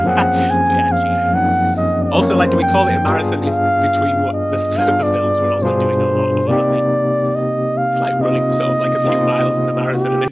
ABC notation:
X:1
M:4/4
L:1/16
Q:"Swing 16ths" 1/4=70
K:Cm
V:1 name="Flugelhorn"
_g2 a2 f2 g2 e _d2 c =g3 z | f4 e2 f d3 c4 d2- | d2 e2 f2 e8 G2 |]
V:2 name="Tine electric piano"
[_G,,F,B,C_DA]6 [G,,F,B,CDE]4 [G,,F,B,CDB]4 [=G,,=B,=DFGA]2- | [G,,=B,DFGA]6 [G,,B,DFA]4 [G,,=B,,DFA]4 [C,_B,CEG]2- | [C,B,CEG]6 [C,B,CEF]4 [C,B,CEF]6 |]